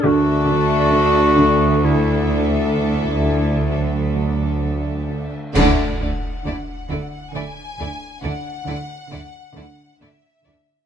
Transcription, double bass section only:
0.07 D2
5.55 D2
6.01 D2
6.46 D2
6.90 D2
7.35 D2
7.79 D2
8.23 D2
8.67 D2
9.12 D2
9.56 D2
10.01 D2
10.46 D2

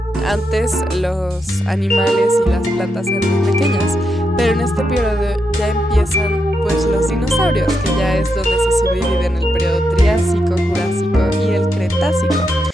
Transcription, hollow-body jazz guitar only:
0.14 D3 C4 F#4 A4
0.72 D3 C4 F#4 A4
2.46 G3 A#3 F4 A4
3.22 G3 A#3 F4 A4
3.80 F3 C4 D#4 G#4
4.77 G#3 C4 D4
6.69 E3 B3 D#4 G#4
7.08 D#3 A#3 D4 G4
7.85 D#3 A#3 D4 G4
9.01 A#3 C#4 G#4 C5
11.14 C4 D#4 G4

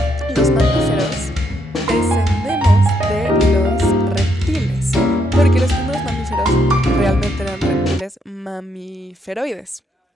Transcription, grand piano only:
Already playing: D5
0.21 D5
0.36 D3 G3 C4 G4
0.60 D#5
0.74 D#3 G#3 C#4 F4
1.88 F3 A#3 D#4 A#4 C6
2.11 G#5
2.49 G5
2.61 A#5
2.86 G#5
3.00 D#5
3.25 F3 A#3 D#4 D#5
3.30 G4
3.65 F5
3.81 F3 A#3 D#4 G4
4.94 G3 A#3 C#4 E4
5.33 F3 A#3 D#4 G#4
5.71 G5
5.95 G#5
6.32 A#5
6.46 F3 A#3 D#4 G4 C6
6.71 D6
6.85 D3 G3 C4 F4
7.62 D3 G3 C4 F4

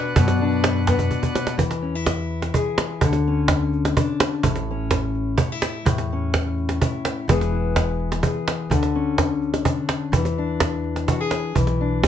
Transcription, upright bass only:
0.16 F#2
1.57 E2
3.01 D2
4.44 A1
5.85 E2
7.28 E1
8.70 D2
10.12 E2
11.55 B1

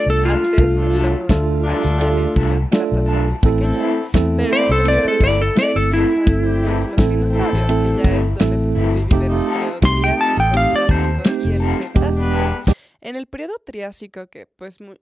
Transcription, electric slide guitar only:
0.10 A4
0.25 F4
4.53 D5
4.72 A4
4.88 D5
5.08 A4
5.24 D5
5.41 A4
5.59 D5
5.76 A4
5.93 E4
9.85 C6
10.04 G5
10.21 A5
10.40 G5
10.57 F5
10.76 D5
10.91 C5

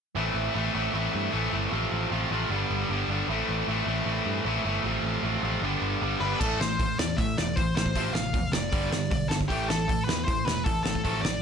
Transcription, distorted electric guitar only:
0.16 A2 E3 A3
0.55 A2 E3 A3
0.73 A2 E3 A3
0.93 A2 E3 A3
1.32 A2 E3 A3
1.52 A2 E3 A3
1.72 F2 C3 F3
2.11 F2 C3 F3
2.31 F2 C3 F3
2.51 G2 D3 G3
2.90 G2 D3 G3
3.10 G2 D3 G3
3.30 A2 E3 A3
3.69 A2 E3 A3
3.88 A2 E3 A3
4.07 A2 E3 A3
4.45 A2 E3 A3
4.64 A2 E3 A3
4.85 F2 C3 F3
5.24 F2 C3 F3
5.43 F2 C3 F3
5.63 G2 D3 G3
6.02 G2 D3 G3
6.23 G2 D3 G3
6.42 A2 E3 A3
6.61 A2 E3
6.80 A2 E3
7.00 A2 E3
7.18 A2 E3
7.38 A2 E3
7.56 A2 E3
7.76 A2 E3
7.96 F2 C3 F3
8.15 F2 C3
8.34 F2 C3
8.53 F2 C3
8.72 G2 D3 G3
8.91 G2 D3
9.11 G2 D3
9.30 G2 D3
9.48 A2 E3 A3
9.68 A2 E3
9.88 A2 E3
10.08 A2 E3
10.26 A2 E3
10.45 A2 E3
10.64 A2 E3
10.83 A2 E3
11.04 F2 C3 F3
11.24 F2 C3

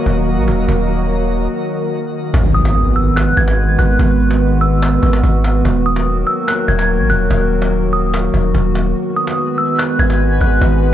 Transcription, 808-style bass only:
0.06 D#1
0.37 A#1
0.48 D#1
0.68 D#1
2.34 G#1
3.37 G#1
3.79 G#1
3.99 G#1
5.03 G#1
5.24 G#1
5.65 D#1
6.68 D#1
7.00 A#1
7.10 D#1
7.31 D#1
8.34 D#1
8.55 D#1
9.99 G#1
10.41 G#1
10.62 G#1

